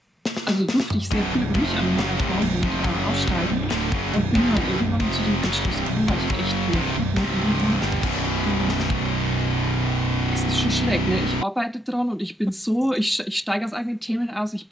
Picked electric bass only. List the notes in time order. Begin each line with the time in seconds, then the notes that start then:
1.11 B0
1.32 B0
1.55 F1
1.98 F#1
2.20 C1
2.41 B0
2.63 F1
2.85 F#1
3.28 C1
3.48 B0
3.71 D1
3.92 F#1
4.13 B0
4.35 F1
4.57 B0
4.78 B0
5.00 F1
5.44 F#1
5.65 C1
5.86 B0
6.08 F1
6.30 F#1
6.73 C1
6.96 B0
7.16 C1
7.82 G1
8.03 B0